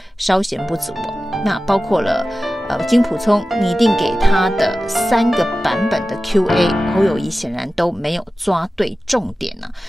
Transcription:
0.58 1.32 D3 soft
0.58 0.96 F5 medium
0.78 1.08 A4 soft
0.96 1.26 A3 soft
0.96 1.33 A5 medium
1.16 1.45 D4 soft
1.33 2.05 D3 soft
1.33 1.70 G5 medium
1.52 1.82 A4 soft
1.70 2.00 A3 soft
1.70 2.07 F5 medium
1.88 2.07 D4 soft
2.06 2.79 C4 medium
2.06 2.43 E5 medium
2.25 2.54 A4 soft
2.42 2.72 E4 soft
2.42 2.79 D5 medium
2.62 2.91 A4 soft
2.80 3.50 C4 medium
2.80 3.52 E5 medium
2.98 3.27 E4 soft
3.16 3.45 A4 soft
3.34 3.52 E4 soft
3.51 4.21 A#3 medium
3.51 3.87 F5 medium
3.69 3.98 A#4 soft
3.86 4.16 D4 medium
3.86 4.23 A5 loud
4.05 4.23 F4 medium
4.22 4.93 G3 medium
4.22 4.30 G5 medium
4.30 4.37 A5 medium
4.35 4.59 G5 medium
4.41 4.70 A#4 medium
4.58 4.89 E4 medium
4.58 4.95 E5 medium
4.78 4.96 G4 medium
4.95 5.69 A3 medium
4.95 5.33 F5 loud
5.15 5.45 A4 medium
5.33 5.64 D4 medium
5.33 5.71 D5 loud
5.52 5.72 F4 medium
5.71 6.48 A3 medium
5.71 6.50 C#5 medium
5.92 6.24 A4 medium
6.11 6.43 E4 soft
6.31 6.51 G4 soft
6.49 6.92 D2 medium
6.49 6.92 A2 medium
6.49 6.92 F3 medium
6.49 6.93 A3 medium
6.49 6.93 D4 medium
6.49 6.93 F4 medium
6.49 6.92 D5 medium

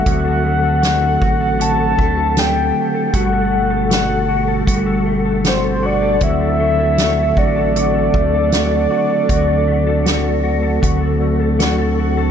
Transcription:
0.00 12.30 D3 medium
0.00 0.14 G3 medium
0.00 0.43 A3 medium
0.00 0.24 A4 soft
0.00 12.30 A4 medium
0.00 1.63 F#5 loud
0.06 1.18 D2 loud
0.06 1.59 D3 medium
0.06 3.11 F#3 soft
0.06 6.18 A3 medium
0.06 3.11 C4 medium
0.06 0.82 F#4 medium
0.06 kick medium
0.06 closed hi-hat medium
0.25 0.63 A4 medium
0.44 1.98 A3 soft
0.63 1.01 A4 medium
0.82 1.20 F#4 medium
0.82 snare medium
0.82 closed hi-hat medium
1.02 1.40 A4 soft
1.21 1.95 A1 medium
1.21 1.59 F#4 medium
1.21 kick medium
1.40 1.78 A4 soft
1.59 5.09 D3 medium
1.59 3.13 F#4 medium
1.59 2.40 A5 loud
1.59 closed hi-hat medium
1.78 2.16 A4 soft
1.98 2.72 D2 loud
1.98 3.51 A3 medium
1.98 kick medium
2.17 2.55 A4 medium
2.37 3.18 G5 medium
2.37 snare medium
2.37 closed hi-hat medium
2.56 2.94 A4 medium
2.94 3.32 A4 medium
3.13 4.64 G1 loud
3.13 6.18 B2 medium
3.13 4.65 G3 medium
3.13 6.18 G3 medium
3.13 3.90 F#4 medium
3.13 3.92 F#5 medium
3.13 kick medium
3.13 closed hi-hat medium
3.33 3.70 A4 medium
3.52 5.05 A3 medium
3.70 4.09 A4 medium
3.90 4.28 F#4 medium
3.90 4.65 F#5 medium
3.90 snare medium
3.90 closed hi-hat medium
4.10 4.47 A4 medium
4.28 4.67 F#4 medium
4.48 4.86 A4 medium
4.66 6.23 G1 loud
4.66 6.28 G3 medium
4.66 5.44 F#4 medium
4.66 kick medium
4.66 closed hi-hat medium
4.86 5.25 A4 medium
5.06 6.59 A3 medium
5.25 5.63 A4 medium
5.45 5.82 F#4 medium
5.45 5.87 C5 medium
5.45 snare medium
5.45 closed hi-hat medium
5.64 6.02 A4 medium
5.83 6.21 F#4 medium
5.83 6.25 D5 loud
6.02 6.40 A4 medium
6.21 7.33 D2 medium
6.21 7.75 D3 medium
6.21 12.30 F#3 medium
6.21 12.30 A3 medium
6.21 12.30 C4 medium
6.21 6.98 F#4 medium
6.21 7.40 E5 loud
6.21 kick loud
6.21 closed hi-hat medium
6.41 6.78 A4 medium
6.59 8.13 A3 medium
6.79 7.17 A4 medium
6.98 7.37 F#4 medium
6.98 snare medium
6.98 closed hi-hat medium
7.18 7.54 A4 soft
7.37 8.10 A1 medium
7.37 7.76 F#4 medium
7.37 11.61 D5 loud
7.37 kick medium
7.56 7.93 A4 medium
7.75 9.28 D3 medium
7.75 8.52 F#4 medium
7.75 closed hi-hat medium
7.95 8.33 A4 medium
8.14 8.87 D2 medium
8.14 9.66 A3 medium
8.14 kick medium
8.34 8.70 A4 medium
8.52 8.90 F#4 medium
8.52 snare loud
8.52 closed hi-hat medium
8.71 9.08 A4 medium
8.90 9.29 F#4 medium
9.10 9.47 A4 medium
9.28 10.79 D2 medium
9.28 10.81 D3 medium
9.28 10.05 F#4 medium
9.28 kick loud
9.28 closed hi-hat medium
9.48 9.85 A4 medium
9.67 11.19 A3 medium
9.87 10.23 A4 medium
10.05 10.43 F#4 medium
10.05 snare medium
10.05 closed hi-hat medium
10.24 10.61 A4 soft
10.43 10.82 F#4 medium
10.62 10.99 A4 soft
10.81 12.30 D2 loud
10.81 12.30 D3 medium
10.81 11.59 F#4 medium
10.81 kick medium
10.81 closed hi-hat medium
11.01 11.39 A4 soft
11.20 12.30 A3 soft
11.40 11.77 A4 medium
11.59 11.97 F#4 medium
11.59 snare loud
11.59 closed hi-hat medium
11.78 12.16 A4 medium
11.98 12.30 F#4 medium
12.17 12.30 A4 medium

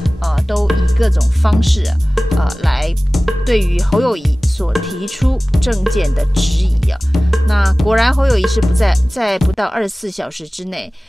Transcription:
0.06 1.31 B1 loud
0.06 kick loud
0.06 cabasa soft
0.24 open hi-hat soft
0.24 cabasa soft
0.38 kick loud
0.38 cabasa medium
0.56 open hi-hat medium
0.56 cabasa soft
0.70 cross-stick medium
0.70 low conga medium
0.70 cabasa soft
0.88 open hi-hat soft
0.88 cabasa soft
1.03 cabasa medium
1.21 open hi-hat medium
1.21 cabasa soft
1.35 1.62 D2 loud
1.35 cabasa soft
1.53 low conga medium
1.53 cabasa soft
1.67 2.01 D2 medium
1.67 kick loud
1.67 cabasa medium
1.85 open hi-hat medium
1.85 cabasa soft
1.99 2.27 F#1 medium
1.99 cabasa soft
2.17 cross-stick medium
2.17 open hi-hat soft
2.17 cabasa soft
2.31 2.47 B1 medium
2.31 low conga medium
2.31 cabasa medium
2.50 open hi-hat medium
2.50 cabasa soft
2.64 3.89 F#1 loud
2.64 kick loud
2.64 cabasa soft
2.82 open hi-hat soft
2.82 cabasa soft
2.97 cabasa medium
3.14 kick medium
3.14 open hi-hat medium
3.14 low conga medium
3.14 cabasa soft
3.28 cross-stick medium
3.28 cabasa medium
3.47 open hi-hat soft
3.47 cabasa soft
3.61 cabasa medium
3.79 open hi-hat medium
3.79 cabasa soft
3.92 low conga medium
3.92 cabasa soft
4.12 cabasa soft
4.25 kick loud
4.25 cabasa medium
4.43 kick loud
4.43 open hi-hat medium
4.43 cabasa soft
4.58 4.73 A1 medium
4.58 cabasa medium
4.75 cross-stick medium
4.75 open hi-hat soft
4.75 low conga medium
4.75 cabasa soft
4.90 cabasa medium
5.08 open hi-hat medium
5.08 cabasa soft
5.22 6.47 F#1 loud
5.22 kick loud
5.22 cabasa soft
5.40 open hi-hat soft
5.40 cabasa soft
5.54 kick loud
5.54 low conga medium
5.54 cabasa medium
5.72 open hi-hat medium
5.72 cabasa soft
5.86 cross-stick medium
5.86 cabasa soft
6.04 open hi-hat soft
6.04 cabasa soft
6.19 cabasa medium
6.36 open hi-hat soft
6.36 low conga medium
6.36 cabasa soft
6.51 6.78 A1 loud
6.51 cabasa soft
6.70 cabasa soft
6.83 kick loud
6.83 cabasa medium
7.01 7.76 C#2 loud
7.01 open hi-hat medium
7.01 cabasa soft
7.14 low conga medium
7.14 cabasa soft
7.33 cross-stick medium
7.33 open hi-hat soft
7.33 cabasa soft
7.48 cabasa medium
7.65 open hi-hat medium
7.65 cabasa soft
7.79 9.05 B1 loud
7.79 kick loud
7.79 low conga medium
7.79 cabasa soft
7.98 open hi-hat soft
7.98 cabasa soft
8.13 cabasa medium
8.30 kick medium
8.30 open hi-hat soft
8.30 cabasa soft
8.44 cross-stick medium
8.44 cabasa soft
8.63 open hi-hat soft
8.63 low conga medium
8.63 cabasa soft
8.77 cabasa medium
8.95 open hi-hat soft
8.95 cabasa soft
9.10 cabasa soft
9.28 cabasa soft
9.41 kick loud
9.41 low conga medium
9.41 cabasa medium

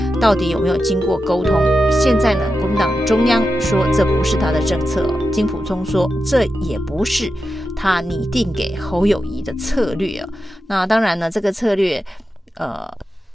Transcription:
0.00 1.41 C2 medium
0.00 0.22 D#4 medium
0.00 0.16 G4 medium
0.14 0.26 D#4 medium
0.14 0.55 F4 medium
0.14 0.80 C5 medium
0.36 0.48 D#4 medium
0.58 0.70 G4 medium
0.58 0.78 G4 medium
0.80 0.92 G4 medium
0.80 1.02 A#4 medium
1.01 1.13 F4 medium
1.01 1.46 A4 medium
1.23 1.35 D#4 medium
1.45 3.61 C2 medium
1.45 5.84 C3 medium
1.45 3.62 A#3 medium
1.45 5.84 D#4 medium
1.45 1.57 G4 medium
1.45 1.86 G4 medium
1.45 2.28 D#5 loud
1.66 1.78 A#4 medium
1.88 2.00 D#4 medium
1.88 3.24 G4 loud
2.10 2.22 F4 medium
2.32 2.44 G4 medium
2.32 2.55 D5 medium
2.53 2.66 D#4 medium
2.53 5.42 C5 loud
2.76 2.88 G4 medium
2.76 3.83 C6 medium
2.98 3.10 D#4 medium
3.20 3.32 C4 medium
3.20 3.62 F4 medium
3.42 3.55 F4 medium
3.64 5.84 C2 medium
3.64 5.86 C4 medium
3.64 3.88 D#4 medium
3.64 3.77 D#4 medium
3.87 3.99 D#4 medium
3.87 4.10 G4 medium
4.08 4.21 G4 medium
4.08 4.54 A4 medium
4.32 4.44 C4 medium
4.52 4.65 D#4 medium
4.52 4.94 G4 medium
4.75 4.87 D#4 medium
4.98 5.19 F4 medium
4.98 5.10 G4 medium
5.20 5.62 D#4 medium
5.20 5.33 G4 medium
5.43 5.55 F4 medium
5.66 5.78 D#4 medium
5.88 8.06 C2 medium
5.88 6.00 D#4 medium
6.11 6.23 G4 medium
6.33 6.45 F4 medium
6.55 6.67 D#4 medium
6.76 6.89 F4 medium
6.99 7.11 G4 medium
7.21 7.33 F4 medium
7.43 7.55 D#4 medium
7.66 7.78 F4 medium
7.88 8.00 G4 medium
8.10 10.41 C2 medium
8.10 8.22 G4 medium
8.33 8.45 F4 medium
8.55 8.67 G4 medium
8.78 8.90 D#4 medium
9.01 9.13 D#4 medium
9.24 9.37 D#4 medium
9.47 9.60 C4 medium
9.71 9.84 D4 medium
9.95 10.09 D#4 soft
10.20 10.33 F4 soft

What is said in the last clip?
到底有没有经过沟通？现在呢，国民党中央说这不是他的政策，金溥聪说这也不是他拟定给侯友谊的策略。那当然呢，这个策略呃